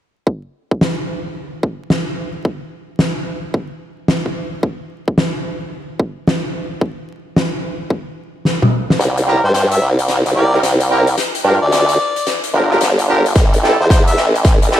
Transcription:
0.27 kick loud
0.71 kick medium
0.81 snare loud
1.63 kick loud
1.90 snare loud
2.45 kick loud
2.99 snare loud
3.54 kick medium
4.08 snare loud
4.26 kick medium
4.63 kick loud
5.08 kick loud
5.18 snare loud
6.00 kick loud
6.28 snare loud
6.81 kick loud
7.37 snare loud
7.90 kick loud
8.45 snare medium
8.62 kick medium
8.62 high tom medium
8.90 snare medium
8.99 9.41 C2 medium
8.99 snare soft
8.99 closed hi-hat medium
9.17 closed hi-hat medium
9.27 9.40 C4 medium
9.27 9.40 E4 medium
9.27 9.40 G4 medium
9.27 9.40 A#4 loud
9.44 9.80 G2 medium
9.44 9.51 C5 medium
9.53 9.65 C5 medium
9.53 snare soft
9.53 closed hi-hat medium
9.71 9.86 E5 medium
9.71 closed hi-hat medium
9.81 10.23 C2 loud
9.81 cross-stick soft
9.99 closed hi-hat medium
10.08 snare soft
10.08 closed hi-hat medium
10.26 10.34 C2 medium
10.26 cross-stick medium
10.26 closed hi-hat medium
10.36 10.61 C2 medium
10.36 10.49 C4 medium
10.36 10.49 E4 medium
10.36 10.49 G4 medium
10.36 10.49 A#4 medium
10.36 10.56 D5 medium
10.53 10.61 C4 medium
10.53 10.61 E4 medium
10.53 10.61 G4 medium
10.53 10.61 A#4 medium
10.53 cross-stick medium
10.63 11.16 C2 loud
10.63 snare medium
10.63 closed hi-hat medium
10.80 closed hi-hat medium
10.90 11.04 C4 medium
10.90 11.04 E4 medium
10.90 11.04 G4 medium
10.90 11.04 A#4 loud
11.07 closed hi-hat soft
11.18 snare medium
11.18 closed hi-hat loud
11.35 closed hi-hat medium
11.44 11.59 G2 loud
11.44 11.58 D4 medium
11.44 11.58 F4 medium
11.44 11.58 G4 medium
11.44 11.58 A#4 medium
11.62 11.98 D2 medium
11.62 12.37 D5 medium
11.72 snare medium
11.72 closed hi-hat medium
11.89 closed hi-hat medium
11.99 cross-stick soft
12.16 closed hi-hat soft
12.27 snare medium
12.27 closed hi-hat medium
12.44 closed hi-hat medium
12.54 12.79 G1 medium
12.54 12.67 D4 medium
12.54 12.67 F4 medium
12.54 12.67 G4 medium
12.54 12.67 A#4 medium
12.71 12.79 D4 medium
12.71 12.79 F4 medium
12.71 12.79 G4 medium
12.71 12.79 A#4 medium
12.71 cross-stick medium
12.81 13.34 G1 loud
12.81 snare medium
12.81 closed hi-hat medium
12.98 cross-stick soft
12.98 closed hi-hat medium
13.08 13.22 D4 medium
13.08 13.22 F4 medium
13.08 13.22 G4 medium
13.08 13.22 A#4 loud
13.26 closed hi-hat medium
13.35 13.78 A1 medium
13.35 kick loud
13.35 snare medium
13.35 closed hi-hat medium
13.53 closed hi-hat medium
13.63 13.76 C4 medium
13.63 13.76 E4 medium
13.63 13.76 G4 medium
13.63 13.76 A4 medium
13.63 snare medium
13.80 14.16 E2 loud
13.80 13.87 C5 medium
13.90 14.01 C5 medium
13.90 kick medium
13.90 snare medium
13.90 closed hi-hat medium
14.06 14.21 E5 medium
14.06 closed hi-hat medium
14.17 14.59 A1 medium
14.17 snare medium
14.35 closed hi-hat medium
14.44 kick loud
14.44 snare medium
14.44 closed hi-hat medium
14.62 14.70 A1 medium
14.62 closed hi-hat medium
14.71 14.80 A1 medium
14.71 14.80 C4 medium
14.71 14.80 E4 medium
14.71 14.80 G4 medium
14.71 14.80 A4 medium
14.71 snare medium

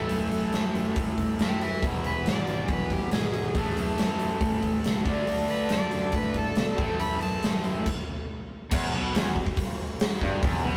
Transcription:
0.00 1.59 A2 medium
0.00 1.85 E3 medium
0.00 1.62 A3 medium
0.00 0.51 A4 loud
0.09 0.28 F#2 medium
0.09 open hi-hat medium
0.31 0.49 F#2 medium
0.31 open hi-hat soft
0.53 0.71 F#2 medium
0.53 snare loud
0.53 open hi-hat medium
0.74 0.92 F#2 medium
0.74 open hi-hat medium
0.96 1.32 A2 medium
0.96 kick loud
0.96 open hi-hat medium
1.18 kick medium
1.18 open hi-hat soft
1.38 1.75 F#2 medium
1.38 1.61 E5 medium
1.38 snare loud
1.38 open hi-hat medium
1.43 1.62 G5 loud
1.61 1.82 B4 medium
1.61 1.83 E5 medium
1.61 open hi-hat soft
1.82 2.00 E1 medium
1.82 3.54 E2 medium
1.82 3.54 B2 medium
1.82 3.55 E3 loud
1.82 kick loud
1.82 open hi-hat medium
2.04 2.22 E1 medium
2.04 2.26 B4 medium
2.04 open hi-hat soft
2.25 2.43 G#1 medium
2.25 2.69 D5 loud
2.25 snare loud
2.25 open hi-hat medium
2.47 2.65 G#1 medium
2.47 open hi-hat soft
2.68 2.87 B1 medium
2.68 kick loud
2.68 open hi-hat medium
2.73 2.92 B4 medium
2.90 3.08 B1 medium
2.90 3.12 G4 medium
2.90 kick medium
2.90 open hi-hat soft
3.11 3.48 G#1 medium
3.11 3.96 G#4 medium
3.11 snare medium
3.11 open hi-hat medium
3.33 open hi-hat soft
3.55 3.73 A1 medium
3.55 5.04 A2 medium
3.55 5.05 E3 medium
3.55 5.06 A3 medium
3.55 kick loud
3.55 open hi-hat medium
3.77 3.95 F#2 medium
3.77 open hi-hat soft
3.98 4.17 F#2 medium
3.98 snare loud
3.98 open hi-hat medium
4.19 4.38 F#2 medium
4.19 open hi-hat soft
4.41 4.77 A2 medium
4.41 kick loud
4.41 open hi-hat medium
4.63 kick medium
4.63 open hi-hat soft
4.84 5.02 C#2 medium
4.84 snare loud
4.84 open hi-hat medium
5.04 5.23 D2 medium
5.04 6.76 D3 medium
5.04 6.77 A3 medium
5.04 kick loud
5.04 open hi-hat soft
5.09 6.78 D4 medium
5.26 5.44 D2 medium
5.26 open hi-hat medium
5.47 5.66 D2 medium
5.47 5.70 B4 medium
5.47 open hi-hat soft
5.69 5.88 F#2 medium
5.69 6.13 D5 loud
5.69 snare loud
5.69 open hi-hat medium
5.91 6.10 F#2 medium
5.91 open hi-hat medium
6.12 6.31 A2 medium
6.12 6.35 B4 medium
6.12 kick loud
6.12 open hi-hat medium
6.34 6.52 A2 medium
6.34 6.57 A4 medium
6.34 kick medium
6.34 open hi-hat soft
6.55 6.75 B2 medium
6.55 6.99 A4 loud
6.55 snare loud
6.55 open hi-hat medium
6.77 6.96 A1 medium
6.77 7.84 A2 medium
6.77 7.85 E3 medium
6.77 7.86 A3 medium
6.77 kick loud
6.77 open hi-hat soft
6.99 7.18 F#2 medium
6.99 7.20 B5 medium
6.99 open hi-hat medium
7.21 7.40 F#2 medium
7.21 7.43 A5 medium
7.21 open hi-hat soft
7.43 7.61 F#2 medium
7.43 snare loud
7.43 open hi-hat medium
7.64 7.82 F#2 medium
7.64 open hi-hat soft
7.86 kick medium
7.86 crash medium
8.71 8.92 E1 medium
8.71 8.93 E2 loud
8.71 kick loud
8.71 crash loud
8.93 9.13 B1 medium
8.93 9.14 B2 loud
9.14 9.34 E1 medium
9.14 9.35 E2 loud
9.14 snare loud
9.14 open hi-hat medium
9.36 kick medium
9.46 kick medium
9.57 kick loud
9.57 open hi-hat medium
10.00 snare loud
10.00 open hi-hat medium
10.21 10.41 G1 loud
10.21 10.43 G2 loud
10.21 kick medium
10.21 snare soft
10.43 10.63 E1 loud
10.43 10.64 E2 loud
10.43 kick loud
10.43 open hi-hat medium
10.64 10.77 B1 loud
10.64 10.77 B2 loud

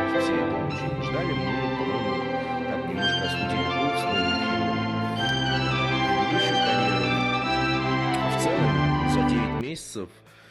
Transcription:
0.00 0.33 E3 soft
0.00 0.32 C4 soft
0.00 0.51 E4 soft
0.00 0.52 G4 medium
0.00 0.52 G5 soft
0.13 0.21 G1 medium
0.13 0.21 G2 medium
0.13 0.31 E4 soft
0.13 0.31 C5 medium
0.32 0.41 G1 soft
0.32 0.40 G2 soft
0.32 0.41 G2 soft
0.32 0.52 D3 soft
0.32 0.52 B3 soft
0.32 0.41 D4 soft
0.32 0.40 B4 soft
0.42 0.48 G2 soft
0.49 0.60 G1 soft
0.49 0.56 G2 soft
0.49 0.60 G2 soft
0.49 0.61 D4 soft
0.49 0.60 G4 soft
0.58 0.64 G2 soft
0.65 0.72 G2 medium
0.70 1.81 C2 soft
0.70 1.80 C3 soft
0.70 2.92 C4 soft
0.70 2.92 G4 soft
0.70 2.92 G4 medium
0.70 2.92 C5 soft
0.70 0.78 E6 medium
1.01 1.10 D6 medium
1.08 1.46 C6 medium
1.48 1.75 A5 medium
1.76 1.85 B5 medium
1.84 2.94 E1 soft
1.84 2.94 E2 medium
1.84 2.22 C6 medium
2.23 2.78 G5 medium
2.96 4.07 F1 medium
2.96 4.07 F2 medium
2.96 5.14 C4 soft
2.96 5.14 F4 soft
2.96 5.14 A4 medium
2.96 5.15 F5 medium
2.96 3.22 G6 medium
3.25 3.33 F6 medium
3.35 3.42 E6 medium
3.53 3.70 C6 medium
3.69 3.97 D6 medium
3.98 4.02 E6 medium
4.06 5.19 A1 medium
4.06 5.18 A2 medium
4.06 4.43 F6 medium
4.44 5.00 C6 medium
5.17 6.28 C2 medium
5.17 6.28 C3 medium
5.17 6.27 C4 medium
5.17 6.27 E4 medium
5.17 7.41 G4 medium
5.17 7.41 G5 medium
5.17 5.44 G6 medium
5.46 5.55 F#6 medium
5.55 5.74 E6 medium
5.74 5.93 D6 medium
5.92 6.20 C6 medium
6.22 6.31 D6 medium
6.29 7.42 B1 medium
6.29 7.41 B2 medium
6.29 7.40 D4 medium
6.29 6.58 G6 loud
6.60 6.69 F#6 medium
6.67 7.05 E6 medium
7.05 7.34 D6 medium
7.35 7.42 E6 medium
7.43 8.54 C2 medium
7.43 8.54 C3 medium
7.43 7.78 C4 medium
7.43 7.78 E4 medium
7.43 7.79 G4 medium
7.43 7.79 G5 medium
7.43 7.71 E6 medium
7.74 7.82 D6 medium
7.80 8.18 C4 soft
7.80 8.18 E4 medium
7.80 8.19 G4 medium
7.80 7.90 G5 medium
7.80 8.09 C6 medium
8.01 8.19 F#5 medium
8.11 8.20 B5 medium
8.19 8.57 C4 medium
8.19 8.57 E4 medium
8.19 8.57 A4 medium
8.19 8.58 E5 medium
8.19 8.48 A5 medium
8.48 8.58 G5 medium
8.57 9.54 D2 medium
8.57 9.53 D3 soft
8.57 9.13 D3 medium
8.57 8.96 B3 soft
8.57 8.96 D4 soft
8.57 8.98 G4 soft
8.57 8.98 G5 medium
8.57 8.96 C6 medium
8.96 9.36 B3 soft
8.96 9.34 D4 soft
8.96 9.36 G4 soft
8.96 9.36 G5 soft
8.96 9.36 B5 medium
9.35 9.55 A3 soft
9.35 9.43 D4 soft
9.35 9.56 A4 soft
9.35 9.45 F#5 soft

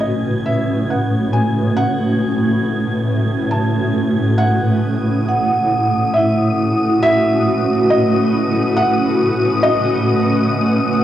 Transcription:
0.00 9.59 A2 medium
0.00 11.03 A3 medium
0.00 4.43 C#4 medium
0.00 4.42 F#4 medium
0.00 4.42 B4 medium
0.00 0.49 D#5 medium
0.00 4.42 D#6 medium
0.00 4.43 G#6 medium
0.46 0.88 E5 medium
0.90 1.37 F#5 medium
1.33 1.80 G#5 medium
1.77 3.58 F#5 loud
3.51 4.42 A5 medium
4.38 5.66 F#5 medium
4.38 11.03 D#6 medium
5.06 11.03 C#4 medium
5.27 11.03 F#4 medium
5.27 6.33 F#5 medium
5.60 11.03 F#5 medium
6.01 11.03 B4 medium
6.14 9.20 E4 medium
6.14 7.01 E5 medium
7.03 7.92 E5 loud
7.46 10.50 F#4 medium
7.90 8.79 D#5 medium
8.77 9.66 F#5 loud
9.60 11.03 A2 medium
9.60 10.90 D#5 medium

